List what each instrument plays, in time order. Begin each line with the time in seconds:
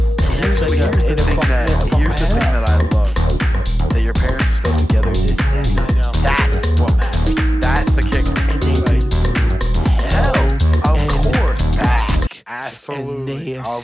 0.18 sub bass D#1, acid bass D#2, kick, cross-stick, closed hi-hat, open hi-hat
0.32 acid bass C#2, closed hi-hat
0.43 acid bass C#2, kalimba A#4, kick, snare, clap, closed hi-hat
0.57 acid bass F#2, kalimba A#4, cross-stick
0.68 sub bass D#2, closed hi-hat, open hi-hat
0.82 acid bass D#2, closed hi-hat
0.93 acid bass D#2, kick, cross-stick, closed hi-hat
1.18 sub bass D#1, acid bass D#2, closed hi-hat, open hi-hat
1.31 acid bass G#2, cross-stick, closed hi-hat
1.42 kick, snare, clap, closed hi-hat
1.67 sub bass D#1, acid bass D#2, cross-stick, closed hi-hat, open hi-hat
1.81 acid bass C#2, closed hi-hat
1.92 acid bass C#2, kick, closed hi-hat
2.06 acid bass F#2, cross-stick
2.17 sub bass D#1, snare, closed hi-hat, open hi-hat
2.31 acid bass D#2, closed hi-hat
2.42 acid bass D#2, kick, cross-stick, snare, clap, closed hi-hat
2.67 sub bass D#2, acid bass D#2, closed hi-hat, open hi-hat
2.80 acid bass G#2, cross-stick, closed hi-hat
2.91 kick, closed hi-hat
3.05 snare
3.16 sub bass D#1, acid bass D#2, cross-stick, closed hi-hat, open hi-hat
3.30 acid bass C#2, closed hi-hat
3.41 acid bass C#2, kick, snare, clap, closed hi-hat
3.54 acid bass F#2, cross-stick
3.66 sub bass D#1, closed hi-hat, open hi-hat
3.79 acid bass D#2, closed hi-hat
3.90 acid bass D#2, kick, cross-stick, closed hi-hat, open hi-hat
4.15 sub bass D#1, acid bass D#2, kick, closed hi-hat, open hi-hat
4.29 acid bass G#2, cross-stick, closed hi-hat
4.40 kick, snare, clap, closed hi-hat
4.65 acid bass D#2, sub bass D#2, cross-stick, closed hi-hat, open hi-hat
4.78 acid bass C#2, closed hi-hat
4.90 acid bass C#2, kick, closed hi-hat
5.03 acid bass F#2, cross-stick
5.14 sub bass D#1, closed hi-hat, open hi-hat
5.28 acid bass D#2, closed hi-hat
5.39 acid bass C#3, kick, cross-stick, snare, clap, closed hi-hat
5.64 sub bass D#1, acid bass F#2, closed hi-hat, open hi-hat
5.78 acid bass D#2, cross-stick, closed hi-hat
5.89 kick, cross-stick, closed hi-hat, shaker
6.03 shaker
6.14 sub bass D#1, acid bass D#2, snare, closed hi-hat, open hi-hat, shaker
6.27 acid bass C#2, cross-stick, closed hi-hat, shaker
6.38 acid bass C#2, kalimba G#4, kick, snare, clap, closed hi-hat, shaker
6.52 acid bass F#2, kalimba G#4, shaker
6.63 sub bass D#2, cross-stick, closed hi-hat, open hi-hat, shaker
6.77 acid bass D#2, closed hi-hat, shaker
6.88 acid bass D#2, kick, closed hi-hat, shaker
7.02 cross-stick, snare, shaker
7.13 sub bass D#1, acid bass D#2, closed hi-hat, open hi-hat, shaker
7.26 acid bass G#2, kalimba D#4, closed hi-hat, shaker
7.38 kalimba D#4, kick, cross-stick, snare, clap, closed hi-hat, shaker
7.62 sub bass D#1, acid bass D#2, closed hi-hat, open hi-hat, shaker
7.76 acid bass C#2, cross-stick, closed hi-hat, shaker
7.87 acid bass C#2, kick, closed hi-hat, open hi-hat, shaker
8.01 acid bass F#2, shaker
8.12 sub bass D#1, kalimba C#4, kick, cross-stick, closed hi-hat, open hi-hat, shaker
8.25 acid bass D#2, kalimba C#4, closed hi-hat, shaker
8.37 acid bass D#2, kick, snare, clap, closed hi-hat, shaker
8.51 cross-stick, shaker
8.61 acid bass D#2, sub bass D#2, kalimba F#4, closed hi-hat, open hi-hat, shaker
8.75 acid bass G#2, kalimba F#4, closed hi-hat, shaker
8.86 kick, cross-stick, closed hi-hat, shaker
9.00 shaker
9.11 sub bass D#1, acid bass D#2, closed hi-hat, open hi-hat, shaker
9.25 acid bass C#2, cross-stick, closed hi-hat, shaker
9.36 acid bass C#2, kick, snare, clap, closed hi-hat, shaker
9.49 acid bass F#2, shaker
9.61 sub bass D#1, cross-stick, closed hi-hat, open hi-hat, shaker
9.74 acid bass D#2, closed hi-hat, shaker
9.85 kick, closed hi-hat, riser, shaker
9.99 cross-stick, shaker
10.10 sub bass D#1, acid bass D#2, snare, closed hi-hat, open hi-hat, shaker
10.24 acid bass G#2, closed hi-hat, shaker
10.35 kick, cross-stick, snare, clap, closed hi-hat, shaker
10.49 shaker
10.60 acid bass D#2, sub bass D#2, closed hi-hat, open hi-hat, shaker
10.73 acid bass C#2, cross-stick, closed hi-hat, shaker
10.85 acid bass C#2, kick, closed hi-hat, shaker
10.98 acid bass F#2, snare, shaker
11.09 sub bass D#1, cross-stick, closed hi-hat, open hi-hat, shaker
11.23 acid bass D#2, closed hi-hat, shaker
11.34 kick, snare, clap, closed hi-hat, shaker
11.48 cross-stick
11.59 sub bass D#1, acid bass D#2, closed hi-hat, open hi-hat, shaker
11.73 acid bass G#2, closed hi-hat, shaker
11.84 kick, cross-stick, closed hi-hat, open hi-hat, shaker
11.98 shaker
12.09 sub bass D#1, acid bass D#2, kick, closed hi-hat, open hi-hat, shaker
12.22 acid bass C#2, cross-stick, closed hi-hat, shaker